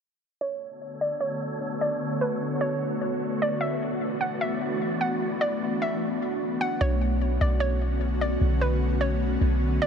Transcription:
0.41 3.58 D3 medium
0.41 6.77 A3 medium
0.41 6.77 B3 medium
0.41 3.58 D4 medium
0.41 6.77 F#4 medium
0.41 3.58 A4 medium
0.41 3.58 C#5 medium
0.41 0.97 C#5 medium
0.41 3.58 C#5 medium
1.01 1.20 D5 medium
1.20 1.77 C#5 medium
1.81 2.00 D5 medium
2.21 2.59 B4 medium
2.61 2.80 C#5 medium
3.42 3.60 D5 medium
3.61 6.78 E3 medium
3.61 6.78 D4 medium
3.61 6.78 E4 medium
3.61 6.78 F#4 medium
3.61 6.78 D5 medium
3.61 4.17 E5 medium
4.21 4.40 F#5 medium
4.41 4.97 E5 medium
5.01 5.20 F#5 medium
5.41 5.79 D5 medium
5.82 6.57 E5 medium
6.61 6.80 F#5 medium
6.81 7.38 B1 loud
6.81 9.86 D3 medium
6.81 9.86 A3 medium
6.81 9.86 B3 medium
6.81 9.86 C#4 medium
6.81 9.86 F#4 loud
6.81 7.37 C#5 medium
7.41 8.37 B1 loud
7.41 7.60 D5 medium
7.60 8.17 C#5 medium
8.21 8.40 D5 medium
8.41 9.37 B1 loud
8.61 8.99 B4 medium
9.01 9.20 C#5 medium
9.41 9.79 B1 loud
9.82 9.86 D5 medium

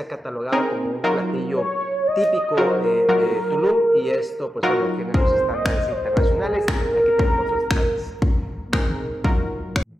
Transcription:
0.00 0.23 A#4 loud
0.52 0.84 C4 medium
0.52 0.85 D#4 medium
0.52 0.85 G#4 medium
0.52 0.85 A#4 loud
1.04 1.68 F#3 medium
1.04 1.68 D#4 medium
1.04 1.68 F4 medium
1.04 1.68 F#4 medium
1.04 1.68 A#4 loud
1.56 2.09 C#5 loud
2.07 2.60 D#5 loud
2.57 2.89 F#3 medium
2.57 2.90 D#4 medium
2.57 2.90 F4 medium
2.57 2.90 F#4 medium
2.57 2.90 A#4 medium
2.57 2.83 C5 loud
2.83 4.85 A#4 loud
3.09 3.73 F#3 medium
3.09 3.73 D#4 medium
3.09 3.73 F4 medium
3.09 3.73 F#4 medium
3.09 3.73 A#4 medium
4.63 4.95 F#3 medium
4.63 4.95 D#4 medium
4.63 4.95 F4 medium
4.63 4.95 F#4 medium
4.63 4.95 A#4 loud
5.14 5.78 C4 medium
5.14 5.78 D#4 medium
5.14 5.78 G#4 medium
5.14 5.78 A#4 medium
5.14 5.54 C5 loud
5.14 kick loud
5.53 5.93 D#5 loud
5.66 finger snap medium
5.66 kick loud
5.91 6.18 C5 medium
6.17 6.45 A#4 loud
6.17 kick loud
6.43 6.70 G#4 medium
6.68 7.00 C4 medium
6.68 7.00 D#4 medium
6.68 7.00 G#4 medium
6.68 7.00 A#4 medium
6.68 6.93 A#4 medium
6.68 finger snap loud
6.68 kick loud
6.94 8.44 A#4 loud
7.19 7.83 C4 medium
7.19 7.83 D#4 medium
7.19 7.83 G#4 medium
7.19 7.83 A#4 medium
7.19 kick loud
7.71 finger snap medium
7.71 kick loud
8.22 kick loud
8.73 9.05 C4 medium
8.73 9.05 D#4 medium
8.73 9.05 G#4 medium
8.73 9.05 A#4 loud
8.73 finger snap loud
8.73 kick loud
9.24 9.83 F#3 medium
9.24 9.83 D#4 medium
9.24 9.83 F4 medium
9.24 9.83 F#4 medium
9.24 9.83 A#4 loud
9.24 kick loud
9.76 9.83 C#5 loud
9.76 finger snap medium
9.76 kick loud

